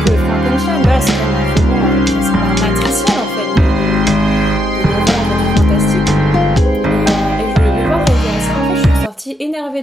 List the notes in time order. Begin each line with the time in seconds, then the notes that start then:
0.05 D#2 G3 C#4 D#4 F4 G4 C5 F5 C6, kick, closed hi-hat
0.83 C#2 G3 C#4 D#4 F4 C#5, kick
1.07 snare, closed hi-hat
1.55 C2 G3 C#4 D#4 F4 A#4, kick, closed hi-hat
1.82 G3 C#4 D#4 F4 C5
2.07 A#1, closed hi-hat
2.34 A#1
2.57 closed hi-hat
2.85 cross-stick
3.07 snare, closed hi-hat
3.55 G#1 G#3 C4 D#4 G4 C5 G5, kick
4.07 G#1, closed hi-hat
4.84 F1
5.07 snare, closed hi-hat
5.55 G1 G#3 C4 D#4 G4 C5, kick, closed hi-hat
6.07 G1, closed hi-hat
6.34 F4
6.55 G#1 G#3 C4 D#4 G4 G#4 B4, kick, closed hi-hat
6.65 C5
6.84 G#1 D#4
7.06 G#1 G4 G5, snare, closed hi-hat
7.56 C2 F4 F5, kick
7.84 G#1
7.99 D5
8.06 A#1 C#3 G#3 D#4 A#4 C5 D#5 G#5 A#5, kick, closed hi-hat, crash
8.55 C#4 C#5
8.84 C2, kick